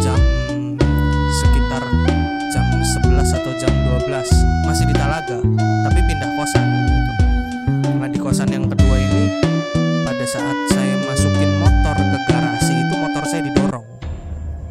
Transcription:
Already playing: picked electric bass F#2, tine electric piano E4, soprano saxophone A4
0.15 picked electric bass B1, soprano saxophone D5, kick, closed hi-hat
0.49 tine electric piano D4, closed hi-hat
0.79 picked electric bass D2, tine electric piano D4, soprano saxophone B4, snare, closed hi-hat
1.13 closed hi-hat
1.45 picked electric bass A1, tine electric piano B3, kick, snare, closed hi-hat
1.77 closed hi-hat
1.93 picked electric bass E2
2.06 tine electric piano D4, soprano saxophone G5, snare, closed hi-hat
2.40 closed hi-hat
2.57 picked electric bass B1
2.72 tine electric piano E4, closed hi-hat
3.02 picked electric bass E2, tine electric piano F#4, soprano saxophone F#5, kick, closed hi-hat
3.34 tine electric piano E4, soprano saxophone E5, closed hi-hat
3.68 picked electric bass C#2, snare, closed hi-hat
4.00 tine electric piano F#4, closed hi-hat
4.30 picked electric bass E2, soprano saxophone F#5, kick, closed hi-hat
4.64 tine electric piano E4, closed hi-hat
4.79 picked electric bass B1
4.94 soprano saxophone G5, snare, closed hi-hat
5.27 tine electric piano F#4, closed hi-hat
5.44 picked electric bass A2
5.58 tine electric piano E4, soprano saxophone F#5, closed hi-hat
5.90 picked electric bass G2, soprano saxophone G5, kick, closed hi-hat
6.23 tine electric piano D4, closed hi-hat
6.55 picked electric bass B2, tine electric piano D4, snare, closed hi-hat
6.87 kick, closed hi-hat
7.19 picked electric bass E2, tine electric piano B3, kick, snare, closed hi-hat
7.52 closed hi-hat
7.67 picked electric bass C#3
7.84 tine electric piano D4, snare, closed hi-hat
8.15 closed hi-hat, high tom
8.31 picked electric bass G3, mid tom
8.47 tine electric piano E4, closed hi-hat, mid tom
8.64 floor tom
8.79 picked electric bass G2, soprano saxophone E5, kick, closed hi-hat, crash, shaker
9.11 picked electric bass G2, tine electric piano D4, closed hi-hat
9.43 picked electric bass E3, soprano saxophone D5, snare, closed hi-hat
9.75 picked electric bass E3, tine electric piano B3, closed hi-hat
10.07 soprano saxophone C#5, closed hi-hat
10.38 tine electric piano D4, soprano saxophone B4, closed hi-hat, shaker
10.71 picked electric bass G3, soprano saxophone D5, snare, closed hi-hat
11.02 tine electric piano C#3, closed hi-hat
11.19 picked electric bass G2
11.34 tine electric piano D4, snare, closed hi-hat
11.66 soprano saxophone G5, kick, closed hi-hat, shaker
11.98 picked electric bass G2, tine electric piano C#4, closed hi-hat
12.29 picked electric bass E3, tine electric piano D4, snare, closed hi-hat
12.61 picked electric bass E3, tine electric piano C#4, closed hi-hat
12.93 tine electric piano D4, closed hi-hat
13.25 tine electric piano D4, closed hi-hat, shaker
13.56 picked electric bass G3, snare, closed hi-hat

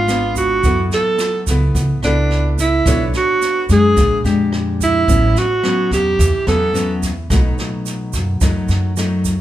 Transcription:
Already playing: upright bass G#1, nylon-string guitar G#3, alto saxophone F4
0.08 nylon-string guitar B3 D4 F4, cross-stick, snare, shaker
0.36 alto saxophone F#4, kick, snare, shaker
0.63 upright bass F#2, nylon-string guitar F#3 B3 E4 A4, kick, snare, shaker
0.91 alto saxophone A4, snare, shaker
1.18 cross-stick, snare, shaker
1.47 upright bass C#2, nylon-string guitar B3 E4 A4, kick, snare, shaker
1.75 upright bass C#2, kick, snare, shaker
2.02 upright bass C#2, nylon-string guitar B3 E4 A4, alto saxophone D4, cross-stick, snare, shaker
2.30 snare
2.58 alto saxophone E4, kick, snare, shaker
2.86 upright bass B1, nylon-string guitar B3 D4 A4 C#5, kick, cross-stick, snare, shaker
3.13 alto saxophone F#4, snare, shaker
3.42 snare, shaker
3.69 upright bass F#2, nylon-string guitar G#3 D4, alto saxophone G#4, kick, snare, shaker
3.97 upright bass A#1, nylon-string guitar A#2, kick, cross-stick, snare, shaker
4.24 upright bass F2, nylon-string guitar G#3 D4 G4, snare, shaker
4.52 cross-stick, snare
4.80 alto saxophone E4, kick, snare, shaker
5.08 upright bass A1, nylon-string guitar A2 F#3 B3 C#4, kick, snare, shaker
5.36 alto saxophone F#4, snare, shaker
5.63 nylon-string guitar F#3 B3 C#4, cross-stick, snare
5.91 upright bass E2, alto saxophone G4, kick, snare, shaker
6.19 upright bass E2, nylon-string guitar E3, kick, snare, shaker
6.47 upright bass E2, nylon-string guitar F#3 B3 C#4, alto saxophone A4, cross-stick, snare, shaker
6.74 nylon-string guitar F#3 B3 C#4, snare, shaker
7.02 kick, snare, shaker
7.30 upright bass B1, nylon-string guitar B2 F#3 A3 D#4, kick, cross-stick, snare, shaker
7.58 snare, shaker
7.86 snare, shaker
8.13 upright bass F#2, kick, snare, shaker
8.41 upright bass F#2, nylon-string guitar F#2 F#3 A3 D#4, kick, cross-stick, snare, shaker
8.68 upright bass F#2, snare, shaker
8.97 nylon-string guitar F#3 A3 D#4, cross-stick, snare, shaker
9.25 kick, snare, shaker

